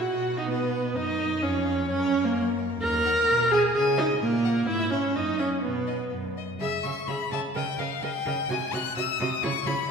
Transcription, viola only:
0, 0, Header, 1, 2, 480
1, 0, Start_track
1, 0, Tempo, 466563
1, 9, Time_signature, 2, 2, 24, 8
1, 4809, Tempo, 481155
1, 7209, Tempo, 469116
1, 10099, End_track
2, 0, Start_track
2, 0, Title_t, "Viola"
2, 0, Program_c, 0, 41
2, 5, Note_on_c, 0, 66, 74
2, 387, Note_on_c, 0, 63, 66
2, 403, Note_off_c, 0, 66, 0
2, 500, Note_on_c, 0, 59, 67
2, 515, Note_off_c, 0, 63, 0
2, 987, Note_on_c, 0, 63, 80
2, 1002, Note_off_c, 0, 59, 0
2, 1469, Note_on_c, 0, 61, 68
2, 1484, Note_off_c, 0, 63, 0
2, 1936, Note_off_c, 0, 61, 0
2, 1942, Note_on_c, 0, 61, 88
2, 2311, Note_on_c, 0, 58, 76
2, 2327, Note_off_c, 0, 61, 0
2, 2427, Note_off_c, 0, 58, 0
2, 2898, Note_on_c, 0, 70, 111
2, 3616, Note_on_c, 0, 68, 100
2, 3632, Note_off_c, 0, 70, 0
2, 3843, Note_off_c, 0, 68, 0
2, 3849, Note_on_c, 0, 68, 97
2, 3931, Note_off_c, 0, 68, 0
2, 4095, Note_on_c, 0, 63, 84
2, 4178, Note_off_c, 0, 63, 0
2, 4334, Note_on_c, 0, 58, 77
2, 4806, Note_on_c, 0, 64, 86
2, 4821, Note_off_c, 0, 58, 0
2, 5045, Note_on_c, 0, 61, 73
2, 5060, Note_off_c, 0, 64, 0
2, 5290, Note_on_c, 0, 63, 78
2, 5305, Note_off_c, 0, 61, 0
2, 5525, Note_on_c, 0, 61, 69
2, 5540, Note_off_c, 0, 63, 0
2, 5763, Note_off_c, 0, 61, 0
2, 5769, Note_on_c, 0, 59, 61
2, 6244, Note_off_c, 0, 59, 0
2, 6739, Note_on_c, 0, 68, 66
2, 6818, Note_off_c, 0, 68, 0
2, 6984, Note_on_c, 0, 68, 54
2, 7064, Note_off_c, 0, 68, 0
2, 7222, Note_on_c, 0, 68, 56
2, 7304, Note_off_c, 0, 68, 0
2, 7465, Note_on_c, 0, 68, 57
2, 7546, Note_off_c, 0, 68, 0
2, 7697, Note_on_c, 0, 70, 63
2, 7779, Note_off_c, 0, 70, 0
2, 7940, Note_on_c, 0, 70, 57
2, 8022, Note_off_c, 0, 70, 0
2, 8184, Note_on_c, 0, 70, 62
2, 8266, Note_off_c, 0, 70, 0
2, 8415, Note_on_c, 0, 70, 60
2, 8497, Note_off_c, 0, 70, 0
2, 8659, Note_on_c, 0, 66, 72
2, 8741, Note_off_c, 0, 66, 0
2, 8905, Note_on_c, 0, 66, 56
2, 8987, Note_off_c, 0, 66, 0
2, 9141, Note_on_c, 0, 66, 65
2, 9223, Note_off_c, 0, 66, 0
2, 9384, Note_on_c, 0, 66, 64
2, 9466, Note_off_c, 0, 66, 0
2, 9615, Note_on_c, 0, 64, 69
2, 9697, Note_off_c, 0, 64, 0
2, 9853, Note_on_c, 0, 64, 60
2, 9935, Note_off_c, 0, 64, 0
2, 10099, End_track
0, 0, End_of_file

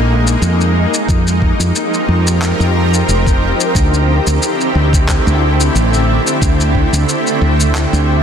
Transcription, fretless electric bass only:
0, 0, Header, 1, 2, 480
1, 0, Start_track
1, 0, Tempo, 666667
1, 780, Time_signature, 4, 2, 24, 8
1, 5923, End_track
2, 0, Start_track
2, 0, Title_t, "Fretless electric bass"
2, 0, Program_c, 0, 35
2, 0, Note_on_c, 0, 34, 79
2, 251, Note_off_c, 0, 34, 0
2, 300, Note_on_c, 0, 41, 88
2, 611, Note_off_c, 0, 41, 0
2, 781, Note_on_c, 0, 41, 85
2, 1092, Note_off_c, 0, 41, 0
2, 1148, Note_on_c, 0, 41, 75
2, 1228, Note_off_c, 0, 41, 0
2, 1501, Note_on_c, 0, 41, 71
2, 1812, Note_off_c, 0, 41, 0
2, 1871, Note_on_c, 0, 41, 84
2, 2171, Note_off_c, 0, 41, 0
2, 2221, Note_on_c, 0, 29, 77
2, 2532, Note_off_c, 0, 29, 0
2, 2701, Note_on_c, 0, 38, 87
2, 3011, Note_off_c, 0, 38, 0
2, 3072, Note_on_c, 0, 38, 78
2, 3150, Note_off_c, 0, 38, 0
2, 3421, Note_on_c, 0, 38, 67
2, 3732, Note_off_c, 0, 38, 0
2, 3792, Note_on_c, 0, 38, 90
2, 4091, Note_off_c, 0, 38, 0
2, 4141, Note_on_c, 0, 33, 89
2, 4452, Note_off_c, 0, 33, 0
2, 4620, Note_on_c, 0, 38, 84
2, 4931, Note_off_c, 0, 38, 0
2, 4987, Note_on_c, 0, 38, 75
2, 5068, Note_off_c, 0, 38, 0
2, 5338, Note_on_c, 0, 38, 76
2, 5650, Note_off_c, 0, 38, 0
2, 5709, Note_on_c, 0, 38, 84
2, 5923, Note_off_c, 0, 38, 0
2, 5923, End_track
0, 0, End_of_file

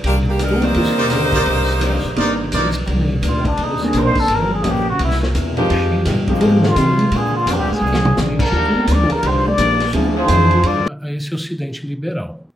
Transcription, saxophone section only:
0, 0, Header, 1, 2, 480
1, 0, Start_track
1, 0, Key_signature, -3, "minor"
1, 0, Tempo, 353149
1, 52, Time_signature, 4, 2, 24, 8
1, 14787, End_track
2, 0, Start_track
2, 0, Title_t, "Saxophone section"
2, 0, Program_c, 0, 65
2, 80, Note_on_c, 0, 51, 76
2, 80, Note_on_c, 0, 58, 82
2, 84, Note_on_c, 0, 67, 96
2, 88, Note_on_c, 0, 62, 81
2, 210, Note_off_c, 0, 58, 0
2, 211, Note_off_c, 0, 51, 0
2, 214, Note_off_c, 0, 67, 0
2, 217, Note_off_c, 0, 62, 0
2, 384, Note_on_c, 0, 51, 73
2, 385, Note_on_c, 0, 67, 89
2, 387, Note_on_c, 0, 58, 75
2, 389, Note_on_c, 0, 62, 72
2, 536, Note_off_c, 0, 51, 0
2, 537, Note_off_c, 0, 67, 0
2, 538, Note_off_c, 0, 58, 0
2, 539, Note_off_c, 0, 62, 0
2, 567, Note_on_c, 0, 55, 84
2, 568, Note_on_c, 0, 63, 82
2, 569, Note_on_c, 0, 62, 81
2, 570, Note_on_c, 0, 70, 98
2, 854, Note_off_c, 0, 55, 0
2, 855, Note_off_c, 0, 62, 0
2, 855, Note_off_c, 0, 63, 0
2, 856, Note_off_c, 0, 70, 0
2, 869, Note_on_c, 0, 72, 115
2, 870, Note_on_c, 0, 67, 105
2, 871, Note_on_c, 0, 58, 104
2, 873, Note_on_c, 0, 63, 98
2, 3440, Note_off_c, 0, 67, 0
2, 3440, Note_off_c, 0, 72, 0
2, 3441, Note_off_c, 0, 58, 0
2, 3442, Note_off_c, 0, 63, 0
2, 14787, End_track
0, 0, End_of_file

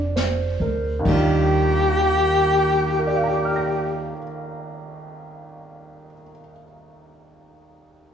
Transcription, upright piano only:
0, 0, Header, 1, 2, 480
1, 0, Start_track
1, 0, Key_signature, -3, "major"
1, 0, Tempo, 1382488
1, 530, Tempo, 1442308
1, 531, Time_signature, 4, 2, 24, 8
1, 2730, End_track
2, 0, Start_track
2, 0, Title_t, "Upright piano"
2, 0, Program_c, 0, 0
2, 0, Control_c, 0, 64, 127
2, 0, Note_on_c, 0, 56, 40
2, 0, Note_on_c, 0, 60, 32
2, 0, Note_on_c, 0, 62, 36
2, 0, Note_on_c, 0, 65, 43
2, 0, Note_on_c, 0, 74, 37
2, 55, Note_on_c, 0, 72, 34
2, 141, Note_off_c, 0, 74, 0
2, 213, Note_on_c, 0, 70, 37
2, 345, Note_on_c, 0, 39, 46
2, 350, Note_off_c, 0, 72, 0
2, 354, Note_off_c, 0, 70, 0
2, 354, Note_on_c, 0, 51, 44
2, 361, Note_off_c, 0, 56, 0
2, 362, Note_off_c, 0, 60, 0
2, 364, Control_c, 0, 64, 0
2, 365, Note_on_c, 0, 55, 42
2, 367, Note_off_c, 0, 62, 0
2, 368, Note_off_c, 0, 65, 0
2, 375, Note_on_c, 0, 62, 43
2, 387, Note_on_c, 0, 65, 55
2, 423, Control_c, 0, 64, 127
2, 535, Control_c, 0, 64, 0
2, 586, Control_c, 0, 64, 127
2, 1016, Note_on_c, 0, 70, 33
2, 1043, Note_on_c, 0, 74, 31
2, 1069, Note_on_c, 0, 77, 29
2, 1099, Note_on_c, 0, 82, 28
2, 1131, Note_on_c, 0, 86, 28
2, 1170, Note_on_c, 0, 89, 26
2, 1207, Note_on_c, 0, 94, 27
2, 1388, Note_off_c, 0, 39, 0
2, 1396, Note_off_c, 0, 51, 0
2, 1406, Note_off_c, 0, 55, 0
2, 1416, Note_off_c, 0, 62, 0
2, 1428, Note_off_c, 0, 65, 0
2, 2038, Note_off_c, 0, 70, 0
2, 2065, Note_off_c, 0, 74, 0
2, 2091, Note_off_c, 0, 77, 0
2, 2120, Note_off_c, 0, 82, 0
2, 2153, Note_off_c, 0, 86, 0
2, 2191, Note_off_c, 0, 89, 0
2, 2228, Note_off_c, 0, 94, 0
2, 2730, End_track
0, 0, End_of_file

